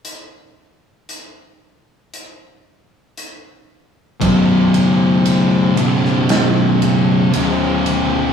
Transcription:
<<
  \new Staff \with { instrumentName = "Distorted electric guitar" } { \clef bass \time 4/4 \key b \minor \tempo 4 = 58 r1 | <b,, fis, b,>4. <b,, fis, b,>4. <b,, fis, b,>4 | }
  \new Staff \with { instrumentName = "Picked electric bass" } { \clef bass \time 4/4 \key b \minor r1 | b,,,8 fis,,8 fis,,4 gis,,8 fis,,8 d,,4 | }
  \new DrumStaff \with { instrumentName = "Drums" } \drummode { \time 4/4 hh4 hh4 hh4 hh4 | <bd cymr>8 cymr8 cymr8 cymr16 sn16 <cymr sn>8 cymr8 cymr8 cymr8 | }
>>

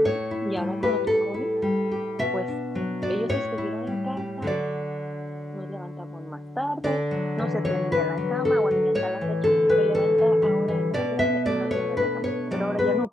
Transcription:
\new Staff \with { instrumentName = "Nylon-string guitar" } { \time 2/4 \key d \major \tempo 4 = 56 << { cis''8. b'16 a'4 | e''8. d''16 cis''4 | d''4 r4 | d''8. cis''16 b'8 a'8 |
cis''8 a'16 b'16 a'4 | d''16 e''16 d''16 cis''16 b'16 cis''16 d''16 b'16 | } \\ { a,16 e'16 g16 g'8 e'16 g16 g'16 | b,16 d'16 fis16 fis'16 a,16 e'16 g16 g'16 | <d fis d'>2 | d16 fis16 e16 fis16 d'16 fis16 d'16 fis16 |
a,16 e16 d16 e16 cis'16 e16 g16 e16 | b,16 b16 a16 b16 d'16 b16 fis16 b16 | } >> }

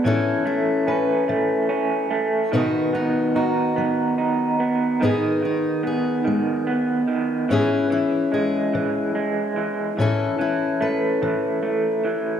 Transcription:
<<
  \new Staff \with { instrumentName = "Steel-string acoustic guitar" } { \time 6/8 \key a \lydian \tempo 4. = 48 << { <cis' e' a'>8 e'8 b'2 | <b dis' fis'>8 dis'8 fis'2 | <b dis' gis'>8 dis'8 gis'2 | <cis' e' gis'>8 e'8 gis'2 |
<cis' e' a'>8 e'8 b'2 | } \\ { a,4 r8 e4 r8 | b,4 r8 fis4 r8 | gis,4 r8 gis4 r8 | gis,4 r8 e4 r8 |
a,4 r8 e4 r8 | } >> }
  \new Staff \with { instrumentName = "Clean electric guitar" } { \clef bass \time 6/8 \key a \lydian e8 a8 cis'8 a8 cis'8 a8 | dis8 b8 dis'8 b8 dis'8 b8 | dis8 dis8 b8 dis8 b8 dis8 | e8 e8 gis8 e8 gis8 e8 |
e8 e8 a8 e8 a8 e8 | }
>>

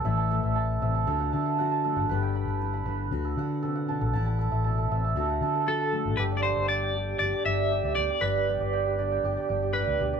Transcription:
<<
  \new Staff \with { instrumentName = "Hammered dulcimer" } { \time 4/4 \key g \major \tempo 4 = 118 e''16 a''16 a'16 e''16 a''16 r16 e''16 a''16 a'16 fis''16 a''16 a'16 fis''16 a''16 a'16 fis''16 | b'16 g''16 b''16 b'16 r16 b''16 b'16 r8 a'16 fis''16 r16 a'16 fis''16 a''16 a'16 | a''16 a''16 a'16 e''16 a''16 a'16 e''16 a''16 a'16 fis''16 a''16 a'16 fis''16 a''16 a'16 fis''16 | g'16 d''16 g''16 g'16 r16 g''16 g'16 r8 g'16 d''16 r16 g'16 d''16 g''16 g'16 |
d''16 g''16 g'16 d''16 g''16 g'16 d''16 g''16 g'16 d''16 g''16 g'16 d''16 g''16 g'16 d''16 | }
  \new Staff \with { instrumentName = "Clean electric guitar" } { \time 4/4 \key g \major r1 | r1 | r2. a'4 | b'16. d''32 c''8 d''4 d''8 e''4 d''8 |
b'2. b'4 | }
  \new Staff \with { instrumentName = "Steel-string acoustic guitar" } { \time 4/4 \key g \major << { e'8 a4. fis'8 d'8 fis'4 | g'4 e'4 fis'8 d'4. | e'8 a4. fis'8 d'8 fis'4 | r2 g'4 d'8 b8 |
r8 b4. g'2 | } \\ { a,4 r8 c8 d4. a8 | g,4. d8 d4 c8 b,8 | r4 b,8 c8 d4. a8 | g,4. d4 g,4. |
g,4. d4 g,8 a,8 b,8 | } >> }
  \new Staff \with { instrumentName = "Fingered electric bass" } { \clef bass \time 4/4 \key g \major a,,8. a,,8. a,,8 d,8 d4~ d16 aes,,16 | g,,8. g,,8. g,,8 d,8 d4~ d16 b,,16 | a,,8. a,,8. a,,8 d,8 d4~ d16 a,,16 | g,,8. g,,4~ g,,16 g,,16 r16 g,,8. d,16 d,16 r16 |
g,,8. g,,4~ g,,16 g,,16 r16 g,,8. d,16 d,16 r16 | }
>>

